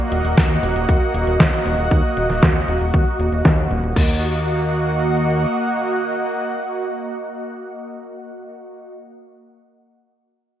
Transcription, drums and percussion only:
0.12 closed hi-hat
0.25 closed hi-hat
0.37 kick, snare, closed hi-hat
0.63 closed hi-hat
0.76 closed hi-hat
0.89 kick, closed hi-hat
1.14 closed hi-hat
1.27 closed hi-hat
1.40 kick, snare, closed hi-hat
1.53 closed hi-hat
1.66 closed hi-hat
1.79 closed hi-hat
1.91 kick, closed hi-hat
2.17 closed hi-hat
2.30 snare, closed hi-hat
2.43 kick, snare, closed hi-hat
2.56 closed hi-hat
2.68 closed hi-hat
2.81 closed hi-hat
2.94 kick, closed hi-hat
3.20 closed hi-hat
3.32 closed hi-hat
3.45 kick, snare, closed hi-hat
3.58 closed hi-hat
3.71 closed hi-hat
3.84 closed hi-hat
3.96 kick, crash

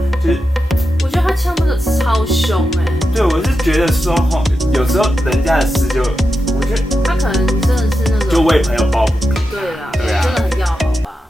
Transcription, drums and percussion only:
0.13 cross-stick
0.56 cross-stick
0.71 kick
1.00 closed hi-hat
1.14 kick
1.29 cross-stick
1.57 kick, closed hi-hat
2.01 cross-stick
2.15 closed hi-hat
2.44 cross-stick
2.73 closed hi-hat
2.87 cross-stick
3.01 kick, shaker
3.16 shaker
3.30 cross-stick, closed hi-hat, shaker
3.44 kick, shaker
3.59 cross-stick, shaker
3.74 shaker
3.88 kick, closed hi-hat, shaker
4.02 shaker
4.17 kick, shaker
4.31 shaker
4.46 kick, closed hi-hat, shaker
4.60 shaker
4.75 cross-stick, shaker
4.89 shaker
5.04 closed hi-hat, shaker
5.18 cross-stick, shaker
5.32 kick, shaker
5.47 shaker
5.61 closed hi-hat, shaker
5.75 kick, shaker
5.90 cross-stick, shaker
6.04 shaker
6.19 kick, closed hi-hat, shaker
6.33 shaker
6.48 shaker
6.62 cross-stick, shaker
6.76 closed hi-hat, shaker
6.91 shaker
7.05 cross-stick, shaker
7.20 shaker
7.34 closed hi-hat, shaker
7.48 cross-stick, shaker
7.63 kick, shaker
7.77 shaker
7.92 cross-stick, closed hi-hat, shaker
8.06 kick, shaker
8.21 cross-stick, shaker
8.35 shaker
8.49 kick, closed hi-hat, shaker
8.64 shaker
8.78 shaker
8.93 cross-stick, shaker
9.07 kick, closed hi-hat, shaker
9.22 shaker
9.36 kick, snare
9.94 kick, crash, shaker
10.08 shaker
10.23 closed hi-hat, shaker
10.37 kick, shaker
10.52 cross-stick, shaker
10.66 shaker
10.80 kick, closed hi-hat, shaker
10.95 shaker

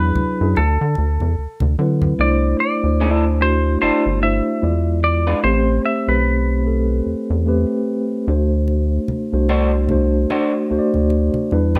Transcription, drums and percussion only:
0.15 muted conga, high conga, low conga
0.56 muted conga
0.95 muted conga
1.20 high conga
1.60 high conga
2.02 low conga
8.68 muted conga
9.08 muted conga, high conga
9.49 muted conga
9.89 high conga, low conga
10.30 muted conga
10.94 high conga
11.10 muted conga
11.34 high conga
11.51 muted conga
11.75 low conga

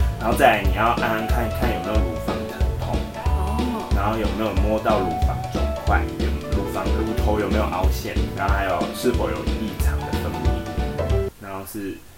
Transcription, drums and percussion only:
0.20 ride
0.32 kick, snare, ride
0.53 ride
0.65 kick, ride
0.86 ride
0.97 snare, ride
1.18 ride
1.29 kick, snare, ride
1.51 snare, ride
1.62 kick, snare, ride
1.84 snare, ride
1.95 kick, ride
2.16 ride
2.28 snare, ride
2.49 ride
2.61 kick, ride
2.82 snare, ride
2.93 kick, snare, ride
3.14 snare, ride
3.26 kick, ride
3.47 ride
3.58 snare, ride
3.80 snare, ride
3.91 kick, snare, ride
4.13 ride
4.24 kick, snare, ride
4.46 ride
4.57 kick, ride
4.78 ride
4.89 snare, ride
5.11 ride
5.22 kick, ride
5.44 ride
5.55 kick, snare, ride
5.76 ride
5.87 kick, ride
6.08 ride
6.20 snare, ride
6.41 ride
6.52 kick, snare, ride
6.74 snare, ride
6.85 kick, snare, ride
7.07 snare, ride
7.18 kick, ride
7.40 ride
7.51 snare, ride
7.73 snare, ride
7.83 kick, snare, ride
8.05 snare, ride
8.16 kick, snare, ride
8.37 ride
8.48 kick, ride
8.69 ride
8.81 snare, ride
9.02 ride
9.14 kick, snare, ride
9.35 snare, ride
9.47 kick, snare, ride
9.68 snare, ride
9.79 kick, ride
10.01 ride
10.13 snare, ride
10.34 snare, ride
10.45 kick, snare, ride
10.66 snare, ride
10.77 kick, snare
10.88 mid tom
10.98 floor tom
11.09 kick, ride

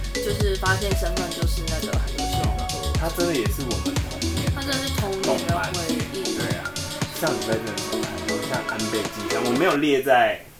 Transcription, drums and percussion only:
0.04 closed hi-hat, tambourine
0.15 open hi-hat
0.29 tambourine, high conga, low conga
0.40 kick, closed hi-hat, tambourine
0.55 closed hi-hat, tambourine
0.66 open hi-hat, high conga
0.81 tambourine
0.91 kick, snare, closed hi-hat, tambourine
1.06 closed hi-hat, tambourine
1.16 snare, open hi-hat, high conga
1.31 closed hi-hat, tambourine
1.42 kick, closed hi-hat, tambourine
1.57 closed hi-hat, tambourine, high conga
1.68 open hi-hat, low conga
1.82 closed hi-hat, tambourine
1.93 kick, snare, closed hi-hat, tambourine, high conga
2.07 closed hi-hat, tambourine
2.18 open hi-hat
2.32 tambourine, high conga, low conga
2.44 kick, closed hi-hat, tambourine
2.59 closed hi-hat, tambourine
2.69 open hi-hat, high conga
2.83 tambourine
2.95 kick, snare, closed hi-hat, tambourine
3.09 closed hi-hat, tambourine
3.20 open hi-hat, high conga
3.35 closed hi-hat, tambourine
3.46 kick, closed hi-hat, tambourine
3.60 closed hi-hat, tambourine, high conga
3.71 open hi-hat, low conga
3.86 closed hi-hat, tambourine
3.96 kick, snare, closed hi-hat, tambourine, high conga
4.11 closed hi-hat, tambourine
4.22 open hi-hat
4.37 tambourine, high conga, low conga
4.47 kick, closed hi-hat, tambourine
4.62 closed hi-hat, tambourine
4.72 open hi-hat, high conga
4.87 closed hi-hat, tambourine
4.98 kick, snare, closed hi-hat, tambourine
5.12 closed hi-hat, tambourine
5.23 snare, open hi-hat, high conga
5.38 closed hi-hat, tambourine
5.49 kick, closed hi-hat, tambourine
5.63 closed hi-hat, tambourine, high conga
5.74 open hi-hat, low conga
5.89 closed hi-hat, tambourine
6.00 kick, snare, closed hi-hat, tambourine, high conga
6.14 closed hi-hat, tambourine
6.25 open hi-hat
6.40 tambourine, high conga, low conga
6.50 kick, closed hi-hat, tambourine
6.65 closed hi-hat, tambourine, high woodblock
6.76 open hi-hat, high conga
6.91 tambourine
7.01 kick, snare, closed hi-hat, tambourine
7.16 closed hi-hat, tambourine
7.26 open hi-hat, high conga
7.42 closed hi-hat, tambourine
7.52 kick, closed hi-hat, tambourine
7.67 closed hi-hat, tambourine, high conga
7.77 open hi-hat, low conga
7.92 closed hi-hat, tambourine
8.03 kick, snare, closed hi-hat, tambourine, high conga
8.18 closed hi-hat, tambourine
8.29 open hi-hat
8.42 tambourine, high conga, low conga
8.54 kick, closed hi-hat, tambourine
8.69 closed hi-hat, tambourine, high woodblock
8.79 open hi-hat, high conga
8.94 tambourine
9.05 kick, snare, closed hi-hat
9.20 closed hi-hat, tambourine
9.30 snare, open hi-hat, high conga
9.45 closed hi-hat, tambourine
9.55 kick, closed hi-hat, tambourine
9.71 closed hi-hat, tambourine, high conga

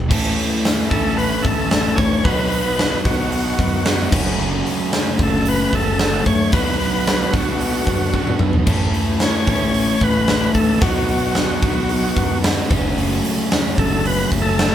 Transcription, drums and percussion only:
0.11 kick, crash
0.39 open hi-hat
0.65 snare, open hi-hat
0.91 kick, open hi-hat
1.19 open hi-hat
1.45 kick, open hi-hat
1.71 snare, open hi-hat
1.98 kick, open hi-hat
2.25 kick, open hi-hat
2.52 open hi-hat
2.79 snare, open hi-hat
3.05 kick, open hi-hat
3.32 open hi-hat
3.59 kick, open hi-hat
3.85 snare, open hi-hat
4.12 kick, crash
4.66 open hi-hat
4.93 snare, open hi-hat
5.19 kick, open hi-hat
5.46 open hi-hat
5.73 kick, open hi-hat
5.99 snare, open hi-hat
6.26 kick, open hi-hat
6.52 kick, open hi-hat
6.80 open hi-hat
7.07 snare, open hi-hat
7.34 kick, open hi-hat
7.60 open hi-hat
7.87 kick, open hi-hat
8.14 kick
8.27 mid tom
8.39 mid tom
8.53 floor tom
8.67 kick, crash
8.94 open hi-hat
9.20 snare, open hi-hat
9.47 kick, open hi-hat
9.74 open hi-hat
10.01 kick, open hi-hat
10.28 snare, open hi-hat
10.54 kick, open hi-hat
10.81 kick, open hi-hat
11.08 open hi-hat
11.35 snare, open hi-hat
11.62 kick, open hi-hat
11.89 open hi-hat
12.17 kick, open hi-hat
12.44 snare, open hi-hat
12.71 kick, open hi-hat
12.98 open hi-hat
13.25 open hi-hat
13.52 snare, open hi-hat
13.78 kick, open hi-hat
14.05 open hi-hat
14.32 kick, open hi-hat
14.59 snare, open hi-hat

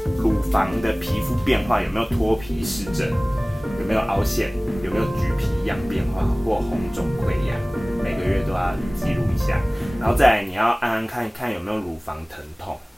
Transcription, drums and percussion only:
0.06 kick
0.31 kick
0.57 snare
1.09 kick
1.21 mid tom
1.34 kick
1.60 snare
2.11 kick, closed hi-hat, crash
2.37 closed hi-hat
2.62 snare, closed hi-hat
2.88 closed hi-hat, mid tom
3.13 kick, closed hi-hat
3.26 mid tom
3.39 closed hi-hat
3.65 snare, closed hi-hat
3.90 closed hi-hat
4.16 kick, closed hi-hat
4.42 closed hi-hat
4.67 snare, closed hi-hat
4.93 closed hi-hat, mid tom
5.19 kick, closed hi-hat
5.31 mid tom
5.44 kick, closed hi-hat
5.70 snare, closed hi-hat
5.95 kick, closed hi-hat
6.21 kick, closed hi-hat
6.47 closed hi-hat
6.72 snare, closed hi-hat
6.98 closed hi-hat, mid tom
7.24 kick, closed hi-hat
7.36 mid tom
7.49 closed hi-hat
7.75 snare, closed hi-hat
8.01 closed hi-hat
8.26 kick, closed hi-hat
8.39 mid tom
8.52 closed hi-hat
8.77 snare, closed hi-hat
9.03 closed hi-hat, mid tom, cowbell
9.29 kick, closed hi-hat
9.41 mid tom
9.54 kick, closed hi-hat
9.80 snare, closed hi-hat
10.06 kick, closed hi-hat

